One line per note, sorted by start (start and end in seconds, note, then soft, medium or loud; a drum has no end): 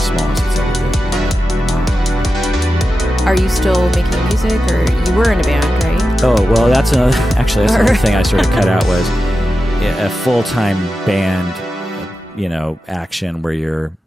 0.00 0.36 E1 medium
0.00 2.77 E3 medium
0.00 0.35 G3 medium
0.00 2.77 G3 medium
0.00 0.18 D4 medium
0.00 0.35 D4 medium
0.00 2.77 D4 medium
0.00 0.35 F#4 medium
0.00 0.37 F#4 medium
0.00 2.77 F#4 medium
0.00 0.35 B4 medium
0.00 0.35 E5 loud
0.10 0.28 E4 medium
0.18 0.56 D4 medium
0.18 closed hi-hat medium
0.28 0.47 E4 medium
0.37 0.92 E1 medium
0.37 0.91 G3 medium
0.37 0.91 D4 medium
0.37 0.91 F#4 medium
0.37 0.65 F#4 medium
0.37 0.91 B4 medium
0.37 0.91 F#5 loud
0.37 kick loud
0.37 closed hi-hat medium
0.47 0.84 E4 medium
0.56 0.93 D4 medium
0.56 closed hi-hat medium
0.66 0.74 F#4 loud
0.75 1.12 F#4 loud
0.75 closed hi-hat medium
0.85 1.03 E4 medium
0.93 1.10 E1 medium
0.93 1.10 G3 medium
0.93 1.10 D4 medium
0.93 1.31 D4 medium
0.93 1.10 F#4 medium
0.93 1.10 B4 medium
0.93 1.10 F#5 medium
0.93 kick medium
0.93 closed hi-hat medium
1.03 1.22 E4 medium
1.12 1.85 E1 medium
1.12 1.85 G3 medium
1.12 1.85 D4 medium
1.12 1.85 F#4 medium
1.12 1.40 F#4 medium
1.12 1.85 B4 medium
1.12 1.85 E5 loud
1.12 closed hi-hat medium
1.22 1.59 E4 medium
1.31 1.68 D4 medium
1.31 kick loud
1.31 closed hi-hat medium
1.41 1.49 F#4 medium
1.50 1.87 F#4 loud
1.50 closed hi-hat medium
1.60 1.78 E4 medium
1.69 2.06 D4 medium
1.69 closed hi-hat medium
1.78 1.97 E4 medium
1.87 2.23 E1 medium
1.87 2.23 G3 medium
1.87 2.23 D4 medium
1.87 2.23 F#4 medium
1.87 2.23 B4 medium
1.87 2.23 F#5 medium
1.87 kick loud
1.87 closed hi-hat medium
1.97 2.24 E4 medium
2.06 2.43 D4 medium
2.06 closed hi-hat medium
2.16 2.34 F#4 medium
2.25 2.33 E1 medium
2.25 2.32 G3 medium
2.25 2.32 D4 medium
2.25 2.87 E4 medium
2.25 2.32 F#4 medium
2.25 2.32 B4 medium
2.25 2.32 G5 loud
2.25 kick medium
2.25 closed hi-hat medium
2.35 2.55 E1 medium
2.35 2.51 G3 medium
2.35 2.51 D4 medium
2.35 2.78 F#4 medium
2.35 2.51 F#4 medium
2.35 2.51 B4 medium
2.35 2.51 G5 loud
2.43 2.53 D4 medium
2.43 closed hi-hat medium
2.53 2.79 E2 medium
2.53 2.79 G3 medium
2.53 2.62 D4 loud
2.53 2.79 D4 medium
2.53 2.79 F#4 medium
2.53 2.79 B4 medium
2.53 2.79 D5 medium
2.62 2.87 D4 medium
2.62 closed hi-hat medium
2.72 3.15 G4 medium
2.81 3.36 B1 medium
2.81 3.35 A3 medium
2.81 5.78 A3 medium
2.81 3.35 C4 medium
2.81 3.18 D#4 medium
2.81 5.78 D#4 medium
2.81 3.35 F#4 medium
2.81 3.35 B4 medium
2.81 5.78 B4 medium
2.81 3.35 D#5 loud
2.81 kick loud
2.81 closed hi-hat medium
2.91 2.99 A4 loud
3.00 3.37 A4 loud
3.00 closed hi-hat medium
3.09 3.28 F#4 medium
3.18 3.56 D#4 medium
3.18 closed hi-hat medium
3.28 3.47 F#4 medium
3.37 3.92 B1 medium
3.37 3.91 A3 medium
3.37 3.91 C4 medium
3.37 3.91 F#4 medium
3.37 3.65 A4 medium
3.37 3.91 B4 medium
3.37 3.91 F#5 loud
3.37 kick medium
3.37 closed hi-hat medium
3.47 3.84 F#4 medium
3.56 3.93 D#4 medium
3.56 closed hi-hat medium
3.66 3.74 A4 loud
3.75 4.12 A4 medium
3.75 closed hi-hat medium
3.85 4.03 F#4 medium
3.93 4.10 B1 loud
3.93 4.10 A3 medium
3.93 4.10 C4 medium
3.93 4.31 D#4 medium
3.93 4.10 F#4 medium
3.93 4.10 B4 medium
3.93 4.10 F#5 medium
3.93 kick medium
3.93 closed hi-hat medium
4.03 4.22 F#4 medium
4.12 4.85 B1 loud
4.12 4.85 A3 medium
4.12 4.85 C4 medium
4.12 4.85 F#4 medium
4.12 4.40 A4 medium
4.12 4.85 B4 medium
4.12 4.85 D#5 medium
4.12 closed hi-hat medium
4.22 4.59 F#4 medium
4.31 4.68 D#4 medium
4.31 kick loud
4.31 closed hi-hat medium
4.41 4.49 A4 medium
4.50 4.87 A4 medium
4.50 closed hi-hat medium
4.60 4.78 F#4 medium
4.68 5.06 D#4 medium
4.68 closed hi-hat medium
4.78 4.97 F#4 medium
4.87 5.23 B1 medium
4.87 5.23 A3 medium
4.87 5.23 C4 medium
4.87 5.23 F#4 medium
4.87 5.15 A4 medium
4.87 5.23 B4 medium
4.87 5.23 F#5 medium
4.87 kick medium
4.87 closed hi-hat medium
4.97 5.34 F#4 medium
5.06 5.43 D#4 medium
5.06 closed hi-hat medium
5.16 5.24 A4 loud
5.25 5.60 B1 medium
5.25 5.60 A3 medium
5.25 5.60 C4 medium
5.25 5.60 F#4 medium
5.25 5.62 A4 medium
5.25 5.60 B4 medium
5.25 5.60 D#5 medium
5.25 kick medium
5.25 closed hi-hat medium
5.35 5.53 F#4 medium
5.43 5.87 D#4 medium
5.43 closed hi-hat medium
5.53 5.72 F#4 medium
5.62 5.79 B1 medium
5.62 5.79 A3 medium
5.62 5.79 C4 medium
5.62 5.79 F#4 medium
5.62 5.90 A4 medium
5.62 5.79 B4 medium
5.62 5.79 D#5 loud
5.62 closed hi-hat medium
5.72 6.15 F#4 medium
5.81 6.35 A1 medium
5.81 8.78 G3 medium
5.81 8.78 A3 medium
5.81 6.35 A3 medium
5.81 8.78 C4 medium
5.81 6.35 C4 medium
5.81 6.18 E4 medium
5.81 6.35 G4 medium
5.81 6.35 B4 medium
5.81 6.35 E5 loud
5.81 kick loud
5.81 closed hi-hat medium
5.91 5.99 A4 medium
6.00 6.37 A4 loud
6.00 closed hi-hat medium
6.09 6.28 G4 medium
6.18 6.56 E4 medium
6.18 closed hi-hat medium
6.28 6.47 G4 medium
6.37 6.92 A1 medium
6.37 6.91 A3 medium
6.37 6.91 C4 medium
6.37 6.91 G4 medium
6.37 6.65 A4 medium
6.37 6.91 B4 medium
6.37 6.91 F#5 loud
6.37 kick medium
6.37 closed hi-hat medium
6.47 6.84 G4 medium
6.56 6.93 E4 medium
6.56 closed hi-hat medium
6.66 6.74 A4 loud
6.75 7.12 A4 medium
6.75 closed hi-hat medium
6.85 7.03 G4 medium
6.94 7.10 A1 medium
6.94 7.10 A3 medium
6.94 7.10 C4 medium
6.94 7.10 G4 medium
6.94 7.10 B4 medium
6.94 7.10 F#5 medium
6.94 kick medium
6.94 closed hi-hat medium
7.03 7.22 G4 medium
7.12 7.85 A1 medium
7.12 7.85 A3 medium
7.12 7.85 C4 medium
7.12 7.85 G4 medium
7.12 7.40 A4 medium
7.12 7.85 B4 medium
7.12 7.85 E5 loud
7.12 closed hi-hat medium
7.22 7.59 G4 medium
7.31 7.68 E4 medium
7.31 kick loud
7.31 closed hi-hat medium
7.41 7.49 A4 medium
7.50 7.87 A4 medium
7.50 closed hi-hat medium
7.60 7.78 G4 medium
7.68 8.06 E4 medium
7.68 closed hi-hat medium
7.78 7.97 G4 medium
7.87 8.23 A1 medium
7.87 8.23 A3 medium
7.87 8.23 C4 medium
7.87 8.23 G4 medium
7.87 8.15 A4 medium
7.87 8.23 B4 medium
7.87 8.23 F#5 medium
7.87 kick medium
7.87 closed hi-hat medium
7.97 8.34 G4 medium
8.06 8.43 E4 medium
8.06 closed hi-hat medium
8.16 8.24 A4 medium
8.25 8.33 A1 medium
8.25 8.32 A3 medium
8.25 8.32 C4 medium
8.25 8.32 G4 medium
8.25 8.62 A4 medium
8.25 8.32 B4 medium
8.25 8.32 G5 medium
8.25 kick medium
8.25 closed hi-hat medium
8.35 8.51 A1 medium
8.35 8.51 A3 loud
8.35 8.51 C4 medium
8.35 8.53 G4 medium
8.35 8.51 G4 medium
8.35 8.51 B4 medium
8.35 8.51 G5 loud
8.43 11.05 E4 medium
8.43 kick soft
8.43 closed hi-hat medium
8.53 8.79 A2 medium
8.53 8.79 A3 medium
8.53 8.79 C4 medium
8.53 8.79 G4 medium
8.53 8.79 B4 medium
8.53 8.79 D5 medium
8.62 10.82 A4 medium
8.62 closed hi-hat medium
8.72 11.07 G4 medium
8.81 9.90 E1 medium
8.81 12.03 E3 medium
8.81 12.03 G3 medium
8.81 11.61 D4 medium
8.81 12.03 D4 medium
8.81 12.03 F#4 medium
8.81 12.03 B4 medium
8.81 12.03 E5 medium
8.81 kick loud
8.81 crash medium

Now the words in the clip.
smallest it's ever been right now. Wow. Yeah. Are you still making music, or you were in a band, right? Oh well, that's another. Actually, that's another thing I sort of cut out was a full time band, uh, you know, action where you're